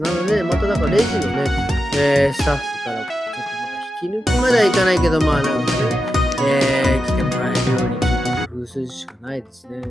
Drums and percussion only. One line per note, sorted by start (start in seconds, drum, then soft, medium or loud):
0.05 snare loud
0.05 closed hi-hat medium
0.28 closed hi-hat medium
0.52 kick loud
0.52 closed hi-hat medium
0.75 kick medium
0.75 closed hi-hat medium
0.87 mid tom medium
0.99 snare loud
0.99 closed hi-hat medium
1.22 closed hi-hat medium
1.46 kick medium
1.46 closed hi-hat medium
1.69 kick medium
1.69 closed hi-hat medium
1.93 snare loud
1.93 closed hi-hat medium
2.16 closed hi-hat medium
2.39 kick loud
2.39 snare medium
4.27 kick loud
4.27 closed hi-hat medium
4.27 crash loud
4.50 closed hi-hat medium
4.74 snare loud
4.74 closed hi-hat medium
4.97 kick loud
4.97 closed hi-hat medium
5.21 kick loud
5.21 closed hi-hat medium
5.32 mid tom loud
5.44 closed hi-hat medium
5.68 snare loud
5.68 closed hi-hat medium
5.79 mid tom loud
5.91 closed hi-hat medium
5.91 cowbell medium
6.14 kick loud
6.14 closed hi-hat medium
6.38 closed hi-hat medium
6.61 snare loud
6.61 closed hi-hat medium
6.84 kick loud
6.84 closed hi-hat medium
7.08 kick medium
7.08 closed hi-hat medium
7.20 mid tom medium
7.32 closed hi-hat medium
7.55 snare loud
7.55 closed hi-hat medium
7.67 mid tom loud
7.78 closed hi-hat medium
7.78 cowbell medium
8.02 kick loud
8.02 closed hi-hat medium
8.25 closed hi-hat medium